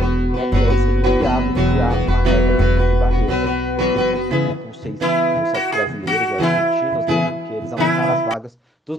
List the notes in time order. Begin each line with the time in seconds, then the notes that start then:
Already playing: E1
0.00 B3 F#4 B4
0.34 B3 F#4 B4
0.52 F#1 F#3 B3 F#4 B4
0.68 B3 F#4 B4
1.04 E3 F#3 B3 F#4 B4
1.21 F#1 F#3 B3 F#4 B4
1.55 E1 E3 F#3 B3 F#4 B4
1.90 F#3 B3 F#4 B4
2.07 E1 B3 F#4 B4
2.25 E3 F#3 B3 F#4 B4
2.59 E1 F#3 B3 F#4 B4
2.77 B3 F#4 B4
3.11 B3 F#4 B4
3.28 B1 F#3 B3 F#4 B4
3.44 B3 F#4 B4
3.79 E3 F#3 B3 F#4 B4
3.95 F#1 F#3 B3 F#4 B4
4.13 B3 F#4 B4
4.31 C#3 E3 B3 E4 G#4 B4
4.47 C#3 E3 B3
4.82 C#3 E3 B3
5.00 C#3 E3 B3 E4 G#4 B4
5.34 C#3 E3 B3
5.54 F#4
5.72 G#4
5.86 C#3 E3 B3
6.03 C#3 E3 B3 F#4
6.38 C#3 E3 B3 E4 G#4 B4
6.43 E4
6.55 C#3 E3 B3
6.90 C#3 E3 B3
7.07 C#3 E3 B3 E4 G#4 B4
7.25 C#3 E3 B3
7.60 C#3 E3 B3
7.77 C#3 E3 B3 E4 G#4 B4
8.12 C#3 E3 B3
8.31 F#4